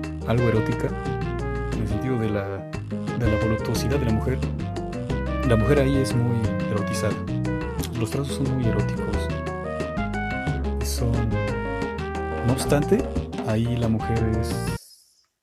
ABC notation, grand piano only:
X:1
M:4/4
L:1/8
Q:1/4=178
K:Eb
V:1 name="Grand piano"
[E,Ee] [G,GB]2 [E,Ee]2 [G,GB] [G,GB]2 | [_D,_D_d]2 [F,FA] [E,Ee] [G,GB] [G,GB]2 [E,Ee] | [K:Ebmix] z [A,Ac]2 [E,Ee]2 [A,Ac] [F,Ee]2 | [F,Ff] [=A,=Ac]2 [F,Ff] [F,Ff] [=B,=B=d]2 [E,Ee]- |
[E,Ee] [G,GB]2 [E,Ee]2 [G,GB] [E,Ee]2 | [_F,_F_f] [=A,=Ad]2 [^D,^D^d] [D,Dd] [^F,^FA]2 [_F,_Ff]- | [_F,_F_f] [^G,^G=B]2 [=E,=E=e]2 [G,GB] [^F,Ee]2 | [_G,_G_g] [B,Bd]2 [A,Aa] [A,Aa] [Cce]2 [A,Aa]- |
[A,Aa] [Ddf]2 [A,Aa]2 [Ddf] [A,Aa]2 | [G,Gg] [B,Bd]2 [G,Gg] [G,Gg] [B,Bd]2 [G,Gg] | [K:Eb] z [B,Bd]2 [G,Gg]2 [B,Bd] [B,Bd]2 |]